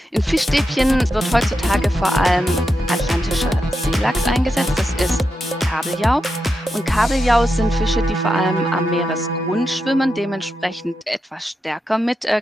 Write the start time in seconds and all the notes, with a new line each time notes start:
0.16 E3 E4, kick, closed hi-hat
0.27 E1 E3
0.37 open hi-hat, high bongo
0.47 E1 D3 B4, closed hi-hat
0.58 G#3, kick, clap, closed hi-hat
0.63 B5
0.69 D3
0.79 D1 F4, open hi-hat, high bongo
0.90 D1 B3, closed hi-hat
1.00 F3, kick, closed hi-hat
1.11 E1, high bongo
1.21 F3, open hi-hat
1.32 E1 D3, closed hi-hat
1.42 G#3, kick, clap, closed hi-hat
1.53 B1, high bongo
1.63 B1 F4, open hi-hat
1.74 B1 B3, closed hi-hat
1.84 kick, closed hi-hat, high bongo
1.95 E1 E3
2.05 open hi-hat
2.16 E1 D3, closed hi-hat
2.26 G#3, kick, clap, closed hi-hat, high bongo
2.37 D3
2.47 E2 F4, open hi-hat
2.58 E2 B3, closed hi-hat, high bongo
2.68 F3 A5, kick, closed hi-hat
2.79 E1
2.89 F3, clap, open hi-hat
3.00 E1 D3, closed hi-hat, high bongo
3.10 G#3, kick, clap, closed hi-hat
3.20 E1
3.31 E1 F4, open hi-hat, high bongo
3.41 E1 B3, closed hi-hat
3.52 kick, closed hi-hat
3.62 E1 E3
3.73 open hi-hat, high bongo
3.83 E1 D3, closed hi-hat
3.94 G#3, kick, clap, closed hi-hat
4.04 D3, high bongo
4.15 D1 F4, open hi-hat
4.25 D1 B3, closed hi-hat
4.36 F3, kick, closed hi-hat
4.46 E1, high bongo
4.57 F3, open hi-hat
4.67 E1 D3, closed hi-hat
4.78 G#3, kick, clap, closed hi-hat, high bongo
4.88 B1
4.99 B1 F4, open hi-hat
5.09 B1 B3, closed hi-hat
5.20 kick, closed hi-hat, high bongo
5.41 open hi-hat
5.51 closed hi-hat, high bongo
5.62 kick, clap, closed hi-hat
5.83 open hi-hat
5.93 closed hi-hat, high bongo
6.04 kick, closed hi-hat
6.25 clap, open hi-hat, high bongo
6.35 closed hi-hat
6.46 kick, clap, closed hi-hat
6.67 open hi-hat, high bongo
6.77 closed hi-hat
6.88 E1 E3 E4, kick, crash
6.94 B4
7.00 B5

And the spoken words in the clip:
In Fischstäbchen wird heutzutage vor allem atlantischer Seelachs eingesetzt. Das ist Kabeljau. Und Kabeljau sind Fische, die vor allem am Meeresgrund schwimmen, dementsprechend etwas stärker mit äh,